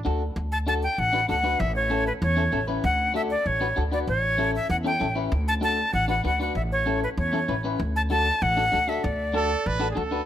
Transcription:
0.05 upright bass D2, clean electric guitar D4 F#4 A4
0.36 upright bass D2
0.52 flute A5
0.67 clean electric guitar D4 F#4 A4, flute A5
0.83 flute G5
0.98 upright bass A1, flute F#5
1.13 clean electric guitar D4 F#4 B4
1.29 upright bass D2, clean electric guitar D4 F#4 A4, flute F#5
1.43 clean electric guitar D4 F#4 B4
1.60 upright bass A1, flute E5
1.76 flute C#5
1.90 clean electric guitar C#4 E4 A4
2.07 flute B4
2.22 upright bass E2, flute C#5
2.37 clean electric guitar C#4 E4 A4
2.52 upright bass A1, clean electric guitar C#4 E4 A4
2.68 clean electric guitar C#4 E4 B4
2.84 upright bass D2, flute F#5
3.14 clean electric guitar D4 F#4 A4, flute E5
3.31 flute D5
3.46 upright bass A1, flute C#5
3.61 clean electric guitar D4 F#4 B4
3.76 upright bass D2, clean electric guitar D4 F#4 A4
3.92 clean electric guitar D4 F#4 B4, flute D5
4.07 upright bass A1, flute C#5
4.38 clean electric guitar C#4 E4 A4
4.55 flute E5
4.70 upright bass E2, flute F#5
4.84 clean electric guitar C#4 E4 A4, flute G5
5.00 upright bass A1, clean electric guitar C#4 E4 A4
5.15 clean electric guitar C#4 E4 B4
5.32 upright bass D2
5.48 flute A5
5.61 clean electric guitar D4 F#4 A4, flute A5
5.93 upright bass A1, flute F#5
6.08 clean electric guitar D4 F#4 B4, flute F#5
6.24 upright bass D2, clean electric guitar D4 F#4 B4, flute F#5
6.40 clean electric guitar D4 F#4 B4, flute F#5
6.55 upright bass A1, flute E5
6.72 flute C#5
6.86 clean electric guitar C#4 E4 A4
7.04 flute B4
7.17 upright bass E2, flute C#5
7.33 clean electric guitar C#4 E4 A4
7.48 upright bass A1, clean electric guitar C#4 E4 B4
7.64 clean electric guitar C#4 E4 B4
7.80 upright bass D2
7.96 flute A5
8.10 clean electric guitar D4 F#4 A4, flute A5
8.42 upright bass A1, flute F#5
8.57 clean electric guitar D4 F#4 A4
8.72 upright bass D2, clean electric guitar D4 F#4 A4
8.88 clean electric guitar D4 F#4 A4, flute E5
9.04 upright bass D2, flute D5
9.33 clean electric guitar D4 F#4 A4, trumpet A4
9.66 upright bass A1, trumpet B4
9.80 clean electric guitar D4 F#4 A4
9.91 trumpet G#4
9.95 upright bass D2, clean electric guitar D4 F#4 A4, trumpet A4
10.11 clean electric guitar D4 F#4 B4

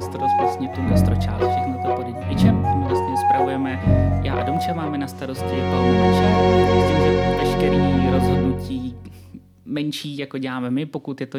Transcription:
Already playing: harp F#2 F#3 C#4 A#4, viola section F#4, violin section A#4 C#5
0.18 flute section G#5
0.41 viola section F#4, violin section A#4 C#5, flute section F#5
0.65 flute section E5
0.73 harp F#2
0.77 harp F#3
0.82 harp D#4
0.86 harp B4
0.91 double bass section F#1, cello section F#2, flute section D#5
1.18 flute section F5
1.40 viola section F#4, violin section B4 D#5, flute section F#5
1.88 viola section F#4, violin section B4 D#5
2.15 flute section D#5
2.21 harp F#2
2.26 harp F#3
2.30 harp C#4
2.35 harp A#4
2.39 double bass section F#1, cello section F#2, flute section E5
2.63 flute section G#5
2.88 viola section F#4, violin section A#4 C#5, flute section A#5
3.12 flute section G#5
3.38 viola section F#4, violin section A#4 C#5, flute section F#5
3.60 flute section E5
3.69 harp F#2
3.73 harp F#3
3.77 harp D#4
3.82 harp B4
3.86 double bass section F#1, cello section F#2, flute section D#5
4.10 flute section F5
4.35 viola section F#4, violin section B4 D#5, flute section F#5
4.84 viola section F#4, violin section B4 D#5
5.35 double bass section F#1, harp F#2, cello section F#2, viola section F#4, violin section A#4 C#5, flute section F#5
5.42 harp F#3
5.49 harp C#4
5.56 harp A#4
5.63 harp C#5

